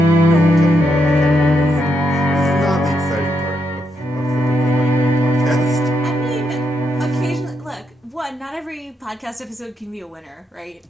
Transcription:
Already playing: G2 E3 E4 B4
0.36 D4
0.80 E2 D3 C#4 B4
1.28 B3
1.79 F#2 C#3 A#3 A#4
2.32 C#5
2.84 C#4 A#4
3.98 B2 D4 B4

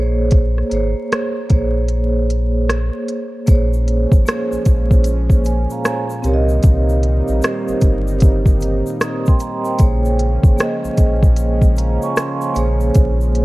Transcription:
Already playing: A#1 A#3 G#4 C5 C#5
0.31 kick, closed hi-hat
0.58 cross-stick
0.70 G#1 A#3 G#4 C5, closed hi-hat
0.75 C#5
1.12 cross-stick, closed hi-hat
1.49 A#1 A#3 G#4 C5, kick, closed hi-hat
1.54 C#5
1.88 closed hi-hat
2.30 closed hi-hat
2.69 cross-stick, closed hi-hat
3.08 closed hi-hat
3.47 A#1 A#2 F3 G#3 A#3 C#4 G#4 C5, kick, closed hi-hat, shaker
3.52 C#5
3.73 shaker
3.88 closed hi-hat
4.12 G#1, kick, shaker
4.26 A#3 G#4 C5, cross-stick, closed hi-hat, shaker
4.31 C#5
4.52 A#1, shaker
4.65 A#1, kick, closed hi-hat, shaker
4.91 kick, shaker
5.04 closed hi-hat, shaker
5.30 kick, shaker
5.45 C#5 G#5, closed hi-hat, shaker
5.70 F5 A#5, shaker
5.85 C#5 G#5, cross-stick, closed hi-hat, shaker
6.10 C5 F5, shaker
6.22 C2 D#3 G3 C4 D#4 G4 A#4, closed hi-hat, shaker
6.27 C#5
6.34 D#5
6.49 shaker
6.63 C2, kick, closed hi-hat, shaker
6.89 shaker
7.03 closed hi-hat
7.28 A#1, shaker
7.41 C4 G4 A#4, cross-stick, closed hi-hat, shaker
7.46 C5
7.68 G1, shaker
7.81 G1, kick, closed hi-hat, shaker
8.07 shaker
8.20 kick, closed hi-hat, shaker
8.46 kick, shaker
8.60 closed hi-hat, shaker
8.86 shaker
9.01 A#5 D#6, cross-stick, closed hi-hat, shaker
9.26 G5 C6, kick, shaker
9.39 D#5 A#5, closed hi-hat, shaker
9.65 C5 G5, shaker
9.78 A#1 C#3 F3 G#3 A#3 C#4 G#4 C5, kick, closed hi-hat, shaker
9.83 C#5
10.05 shaker
10.19 closed hi-hat
10.43 G#1, kick, shaker
10.57 A#3 G#4 C5, cross-stick, closed hi-hat, shaker
10.62 D#5
10.84 A#1, shaker
10.97 A#1, kick, closed hi-hat, shaker
11.23 kick, shaker
11.36 closed hi-hat, shaker
11.62 kick, shaker
11.76 F5 A#5, closed hi-hat, shaker
12.02 G#5 C#6, shaker
12.16 C6, cross-stick, closed hi-hat, shaker
12.41 C#5 G#5, shaker
12.54 A#1 A#3 G#4 C5, closed hi-hat, shaker
12.59 C#5
12.80 shaker
12.94 A#1, kick, closed hi-hat, shaker
13.21 shaker
13.35 closed hi-hat

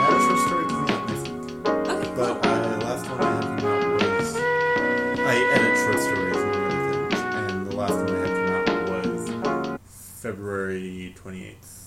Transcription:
Already playing: A3 C#6
0.08 E2 G#3 B3 C#4, closed hi-hat
0.12 F#4
0.30 closed hi-hat
0.47 muted upright bass stroke, kick, closed hi-hat
0.70 D#2, closed hi-hat
0.87 finger snap, snare, closed hi-hat
1.08 C#2, snare, closed hi-hat
1.25 E2, closed hi-hat
1.48 closed hi-hat
1.65 F#2 G#3 A#3 C#4 D#4, closed hi-hat
1.85 closed hi-hat
2.03 kick, closed hi-hat
2.24 closed hi-hat
2.42 A#1 F#3 G#3 C#4 F4, finger snap, snare, closed hi-hat
2.50 D4
2.64 closed hi-hat
2.81 kick, closed hi-hat
3.04 snare, closed hi-hat
3.19 D#2 F#3 G#3 C#4, closed hi-hat
3.24 F4
3.42 closed hi-hat
3.58 G#4, muted upright bass stroke, kick, closed hi-hat
3.81 A#1, closed hi-hat
3.99 A#4, finger snap, muted upright bass stroke, snare, closed hi-hat
4.19 D#2, kick, snare, closed hi-hat
4.33 A#4
4.37 D#3 B4, open hi-hat
4.61 closed hi-hat
4.76 B1 A#2 F#3 C#4 D#4, kick, closed hi-hat
4.98 closed hi-hat
5.14 B4, kick, closed hi-hat
5.36 closed hi-hat
5.54 B1 F#3 A3 C#4 D4, finger snap, snare, closed hi-hat
5.63 D#4
5.76 closed hi-hat
5.93 C#2, kick, closed hi-hat
6.16 snare, closed hi-hat
6.31 E2 G#3 B3 C#4, closed hi-hat
6.35 F#4 G#4
6.53 muted upright bass stroke, closed hi-hat
6.70 C#2, kick, closed hi-hat
6.93 closed hi-hat
7.10 B1 F#4, finger snap, snare, closed hi-hat
7.32 snare, closed hi-hat
7.49 closed hi-hat
7.70 E2, closed hi-hat
7.88 F#2 G#3 A#3 C#4 D#4 A#4, closed hi-hat
8.08 closed hi-hat
8.25 kick, closed hi-hat
8.47 closed hi-hat
8.66 A#1 F#3 G#3 D4 F4, finger snap, snare, closed hi-hat
8.87 closed hi-hat
9.04 A#1, kick, closed hi-hat
9.26 A#2, snare, closed hi-hat
9.42 D#2 F#3 G#3 C#4, closed hi-hat
9.47 F4
9.64 closed hi-hat

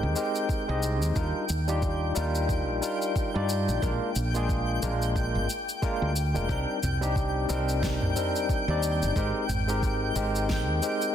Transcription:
Already playing: G#3 C4 D#4 G4 A#4 G5 G6
0.03 D#2
0.15 G#3 C4 D#4 G4 A#4, shaker
0.35 shaker
0.49 kick, shaker
0.68 C2 G#3 C4 D#4 G4 D#5
0.83 shaker
1.02 D#2, shaker
1.15 D#2 G3 D4 D#4 F4 A#4, kick, shaker
1.49 D#2, shaker
1.67 G3 D4 D#4 F4 G4, shaker
1.82 kick, shaker
2.15 D#2 G3 D4 D#4 F4 A#4, shaker
2.35 shaker
2.49 kick, shaker
2.69 A#1
2.82 G3 D4 D#4 F4 A#4, shaker
3.02 shaker
3.16 kick, shaker
3.34 G2 G3 D4 D#4 F4 D5
3.49 shaker
3.69 A#1, shaker
3.82 A#1 G#3 A#3 D4 F4 A#4, kick, shaker
4.16 A#1, shaker
4.34 G#3 A#3 D4 F4 G#4, shaker
4.49 kick, shaker
4.82 A#1 G#3 A#3 D4 F4 A#4, shaker
5.02 shaker
5.16 kick, shaker
5.35 G#1
5.50 shaker
5.69 shaker
5.82 G#3 A#3 D4 F4 A#4, kick, shaker
6.02 D2
6.16 shaker
6.34 F1 G#3 A#3 D4 F4 A#4, shaker
6.49 C2 G3 C4 D4 D#4 A#4, kick, shaker
6.83 C2, mid tom, shaker
7.01 G3 C4 D4 D#4 G4, shaker
7.16 kick, shaker
7.48 C2 G3 C4 D4 D#4 A#4, shaker
7.69 shaker
7.83 kick, snare, shaker
8.01 A#1, mid tom
8.16 G3 C4 D4 D#4 A#4, mid tom, shaker
8.36 shaker
8.49 kick, shaker
8.68 D#2 G3 C4 D4 D#4 D5
8.83 shaker
9.02 G1, shaker
9.16 G#1 G#3 C4 D#4 G4 A#4, kick, shaker
9.49 G#1, mid tom, shaker
9.68 G#3 C4 D#4 G4 A#4, shaker
9.83 kick, shaker
10.15 G#1 G#3 C4 D#4 G4 A#4, shaker
10.35 shaker
10.49 kick, snare, shaker
10.68 D#2
10.82 G#3 C4 D#4 G4 A#4, shaker
11.02 shaker

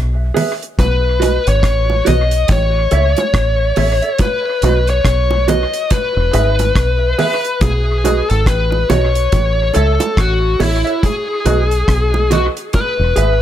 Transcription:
Already playing: B1
0.34 G#4 B4 E5, open hi-hat, low bongo
0.62 closed hi-hat
0.79 B1 B4, kick, closed hi-hat, high bongo
1.20 F#4 B4 D#5, closed hi-hat, high bongo
1.47 G#1 C#5, closed hi-hat
1.63 A1, kick, cross-stick, closed hi-hat
1.90 high bongo
2.05 B1 F#4 B4 D#5, closed hi-hat, low bongo
2.31 closed hi-hat
2.48 A1 C#5, kick, closed hi-hat, high bongo
2.91 C#2 A4 C#5 E5, closed hi-hat, high bongo
3.17 closed hi-hat, high bongo
3.34 A1, kick, cross-stick, closed hi-hat
3.76 A1 A4 C#5 E5, open hi-hat, low bongo
4.02 A4 C#5 E5, closed hi-hat
4.19 B4, kick, closed hi-hat, high bongo
4.62 B1 F#4 B4 D#5, closed hi-hat, high bongo
4.87 C#5, closed hi-hat
5.05 B1, kick, cross-stick, closed hi-hat
5.31 high bongo
5.48 F#4 B4 D#5, closed hi-hat, low bongo
5.74 closed hi-hat
5.91 B4, kick, closed hi-hat, high bongo
6.17 E1
6.33 G#1 G#4 B4 E5, closed hi-hat, high bongo
6.59 closed hi-hat, high bongo
6.76 B1, kick, cross-stick, closed hi-hat
7.18 G#4 B4 E5, open hi-hat, low bongo
7.45 closed hi-hat
7.61 B1 G#4, kick, closed hi-hat, high bongo
8.04 F#4 B4 D#5, closed hi-hat, high bongo
8.30 G#1 A4, closed hi-hat
8.46 A1 B4, kick, cross-stick, closed hi-hat
8.72 high bongo
8.90 B1 F#4 B4 C#5 D#5, closed hi-hat, low bongo
9.15 closed hi-hat
9.32 A1, kick, closed hi-hat, high bongo
9.74 C#2 A4 C#5 E5, closed hi-hat, high bongo
10.00 closed hi-hat, high bongo
10.17 A1 F#4, kick, cross-stick, closed hi-hat
10.60 A1 E4 A4 C#5 E5, open hi-hat, low bongo
10.84 A4 C#5 E5, closed hi-hat
11.03 G#4, kick, closed hi-hat, high bongo
11.46 B1 F#4 B4 D#5, closed hi-hat, high bongo
11.71 closed hi-hat
11.88 B1, kick, cross-stick, closed hi-hat
12.14 high bongo
12.31 F#4 B4 D#5, closed hi-hat, low bongo
12.57 closed hi-hat
12.73 B4, kick, closed hi-hat, high bongo
12.99 E1
13.16 G#1 G#4 B4 E5, closed hi-hat, high bongo

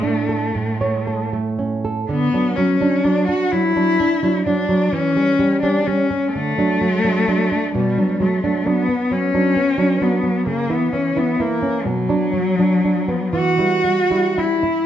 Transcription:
Already playing: A2 A3 F#5
0.03 D4
0.29 A4
0.55 A2
0.81 C#5
1.07 A4
1.33 A3
1.59 C#4
1.85 A4
2.09 D3 B3
2.33 F#3 D4
2.56 F#3 C#4
2.80 F#3 D4
3.04 F#3 D4
3.28 D4 F#4
3.52 F#3 E4
3.76 F#3 D4
4.00 D4
4.23 F#3 D4
4.46 F#3 D4
4.69 F#3
4.93 E3 C#4
5.16 G3 C#4
5.39 G3
5.62 G3 C#4 D4
5.87 G3 C#4
6.11 C#4
6.34 D3 A3
6.58 F#3 D4
6.81 F#3
7.04 F#3 D4
7.28 F#3 D4
7.52 D4
7.75 B2 G3
7.98 F#3 D4
8.20 F#3 A3
8.44 F#3 D4
8.66 F#3 B3 D4
8.89 B3
9.11 F#3 C#4
9.34 F#3 D4
9.56 B3
9.78 F#3 D4
10.02 F#3 B3 D4
10.23 F#3
10.46 C#3 A#3
10.69 E3 B3 E4
10.93 E3 C#4
11.16 E3 B3 E4
11.40 E3 A#3 E4
11.62 C#4
11.85 B2 F#3
12.09 F#3 D4
12.33 F#3
12.59 F#3 D4
12.84 F#3 D4
13.08 B3
13.33 E3 F#4
13.58 G3 E4
13.84 G3
14.11 G3 E4
14.37 G3 E4
14.63 E4

